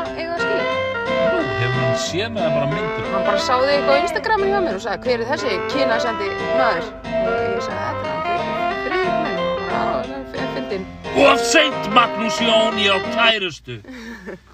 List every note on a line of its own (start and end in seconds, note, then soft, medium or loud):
0.05 0.69 C3 loud
0.37 0.57 E3 loud
0.37 0.58 A#3 loud
0.37 0.58 C4 loud
0.37 0.57 E4 loud
0.37 0.58 A#4 loud
0.59 0.72 C4 medium
0.59 0.71 E4 medium
0.59 0.91 C5 loud
0.72 1.36 G2 loud
0.94 1.08 A#4 medium
1.06 1.25 E3 medium
1.06 1.25 A#3 loud
1.06 1.26 C4 loud
1.06 1.25 E4 loud
1.06 1.28 C5 loud
1.26 1.39 C4 soft
1.26 1.38 E4 medium
1.26 1.40 A#4 loud
1.39 2.03 C3 loud
1.39 2.03 G4 loud
1.72 1.91 E3 medium
1.72 1.92 A#3 medium
1.72 1.92 C4 loud
1.72 1.91 E4 loud
1.92 2.06 C4 soft
1.92 2.05 E4 medium
2.06 2.69 G2 medium
2.37 2.57 E3 medium
2.37 2.57 A#3 loud
2.37 2.58 C4 loud
2.37 2.57 E4 loud
2.58 2.72 C4 soft
2.58 2.71 E4 medium
2.71 3.35 C3 medium
2.71 3.06 A3 loud
3.03 3.36 E3 medium
3.03 3.37 A#3 medium
3.03 3.24 C4 medium
3.03 3.37 C4 medium
3.03 3.37 E4 loud
3.25 3.41 D4 loud
3.37 4.02 G2 medium
3.37 3.61 E4 medium
3.59 3.90 G4 medium
3.71 3.91 E3 medium
3.71 3.91 A#3 loud
3.71 3.91 C4 loud
3.71 3.90 E4 loud
3.91 4.05 C4 soft
3.91 4.04 E4 medium
3.91 4.23 F4 loud
4.04 4.68 F2 medium
4.38 4.57 D#3 medium
4.38 4.58 A3 medium
4.38 4.58 C4 medium
4.38 4.57 F4 medium
4.58 4.72 C4 soft
4.58 4.70 F4 medium
4.71 5.03 A2 medium
5.05 5.37 A#2 loud
5.37 6.02 C3 medium
5.37 5.73 A3 medium
5.70 5.90 E3 medium
5.70 5.91 A#3 medium
5.70 5.90 C4 loud
5.70 5.91 C4 loud
5.70 5.90 E4 medium
5.91 6.05 C4 soft
5.91 6.03 D4 medium
5.91 6.04 E4 medium
6.04 6.69 G2 medium
6.04 6.24 E4 medium
6.26 6.57 G4 medium
6.38 6.57 E3 medium
6.38 6.58 A#3 loud
6.38 6.58 C4 loud
6.38 6.56 E4 loud
6.57 6.90 C4 loud
6.57 6.71 C4 soft
6.57 6.70 E4 medium
6.70 7.35 C3 medium
7.04 7.24 E3 medium
7.04 7.24 A#3 medium
7.04 7.24 C4 loud
7.04 7.23 E4 loud
7.24 7.59 A#3 loud
7.24 7.38 C4 soft
7.24 7.37 E4 medium
7.38 7.70 A2 medium
7.58 7.70 C4 medium
7.70 8.03 G2 medium
7.70 7.93 D#4 medium
7.91 8.03 C4 medium
8.04 8.68 F2 medium
8.04 8.24 D#4 medium
8.24 8.37 F4 loud
8.36 8.56 D#3 medium
8.36 8.57 A3 medium
8.36 8.57 C4 medium
8.36 8.59 D#4 medium
8.36 8.55 F4 loud
8.57 8.71 C4 medium
8.57 8.70 F4 medium
8.57 8.72 F4 loud
8.71 9.35 C3 medium
8.71 8.90 G4 medium
8.91 9.06 F#4 loud
9.03 9.23 D#3 medium
9.03 9.24 A3 loud
9.03 9.24 C4 medium
9.03 9.24 F4 medium
9.03 9.22 F4 loud
9.23 9.37 C4 medium
9.23 9.36 F4 medium
9.23 9.37 G4 medium
9.37 10.01 F2 medium
9.37 9.59 C5 loud
9.57 9.71 G4 medium
9.70 9.90 D#3 medium
9.70 9.90 A3 medium
9.70 9.90 C4 loud
9.70 9.90 F4 loud
9.70 9.89 F4 medium
9.90 10.04 C4 soft
9.90 10.03 F4 medium
10.04 10.68 C3 medium
10.35 10.56 D#3 loud
10.35 10.56 A3 medium
10.35 10.57 C4 loud
10.35 10.55 F4 loud
10.56 10.71 C4 soft
10.56 10.69 F4 medium
10.70 11.34 F2 medium
11.04 11.23 D#3 loud
11.04 11.24 G#3 medium
11.04 11.24 C4 medium
11.04 11.23 F4 loud
11.24 11.56 A#3 loud
11.24 11.38 C4 soft
11.24 11.37 F4 medium
11.37 12.01 C3 medium
11.57 11.70 C4 loud
11.71 12.03 D#3 loud
11.71 12.03 G#3 medium
11.71 12.03 C4 medium
11.71 11.90 D#4 medium
11.71 12.04 F4 loud
11.91 12.03 C4 loud
12.04 12.68 C3 medium
12.04 12.23 D#4 medium
12.24 12.36 D#4 medium
12.37 12.57 E3 loud
12.37 12.57 A#3 medium
12.37 12.57 C4 medium
12.37 12.57 D#4 medium
12.37 12.58 E4 medium
12.59 12.72 C4 medium
12.59 12.71 D#4 loud
12.59 12.71 E4 medium
12.71 13.31 G2 medium
12.71 12.91 G4 medium
12.91 13.03 G4 medium
13.04 13.23 E3 loud
13.04 13.24 A#3 medium
13.04 13.24 C4 medium
13.04 13.23 D#4 medium
13.04 13.23 E4 medium
13.24 13.31 C4 soft
13.24 13.31 E4 soft
13.24 13.31 G4 medium